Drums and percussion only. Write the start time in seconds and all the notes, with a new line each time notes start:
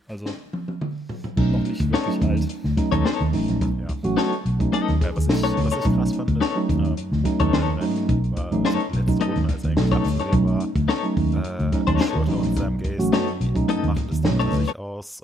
0.26 snare
0.53 high tom
0.68 high tom
0.81 mid tom
1.09 floor tom
1.24 floor tom
1.37 kick, crash
1.65 closed hi-hat
1.80 kick, closed hi-hat
1.94 snare
2.22 kick, closed hi-hat
2.37 closed hi-hat
2.49 closed hi-hat
2.65 snare
2.77 kick, snare, closed hi-hat
2.92 kick, closed hi-hat
3.06 snare
3.20 closed hi-hat
3.33 snare, open hi-hat
3.48 snare, closed hi-hat
3.61 kick, closed hi-hat
3.89 kick, closed hi-hat
4.04 closed hi-hat
4.17 snare
4.33 closed hi-hat
4.46 closed hi-hat
4.60 kick, closed hi-hat
4.73 closed hi-hat
4.88 snare, closed hi-hat
5.01 kick, snare, closed hi-hat
5.16 closed hi-hat
5.29 snare
5.44 snare, closed hi-hat
5.57 snare, open hi-hat
5.72 snare, closed hi-hat
5.85 kick, closed hi-hat
6.13 closed hi-hat
6.28 kick, closed hi-hat
6.41 snare
6.69 kick, closed hi-hat
6.85 closed hi-hat
6.97 closed hi-hat
7.12 snare
7.25 kick, snare, closed hi-hat
7.40 kick, closed hi-hat
7.53 snare
7.81 snare, open hi-hat
7.96 snare, closed hi-hat
8.09 kick, closed hi-hat
8.24 closed hi-hat
8.37 kick, closed hi-hat
8.52 closed hi-hat
8.65 snare
8.80 closed hi-hat
8.93 closed hi-hat
9.08 kick, closed hi-hat
9.21 closed hi-hat
9.36 snare, closed hi-hat
9.49 kick, snare, closed hi-hat
9.63 closed hi-hat
9.77 snare
9.91 kick, snare, closed hi-hat
10.04 snare, open hi-hat
10.19 snare, closed hi-hat
10.33 kick, closed hi-hat
10.47 closed hi-hat
10.60 closed hi-hat
10.75 kick, closed hi-hat
10.89 snare
11.04 closed hi-hat
11.17 kick, open hi-hat
11.32 closed hi-hat
11.44 closed hi-hat
11.59 closed hi-hat
11.72 kick, snare, closed hi-hat
11.87 kick, closed hi-hat
12.01 snare
12.28 snare, open hi-hat
12.43 snare, closed hi-hat
12.57 kick, closed hi-hat
12.84 kick, closed hi-hat
13.00 closed hi-hat
13.13 snare
13.28 closed hi-hat
13.41 closed hi-hat
13.55 kick, closed hi-hat
13.69 closed hi-hat
13.84 closed hi-hat
13.97 kick, snare, closed hi-hat
14.11 closed hi-hat
14.25 snare
14.40 snare, closed hi-hat
14.53 snare, open hi-hat
14.67 snare, closed hi-hat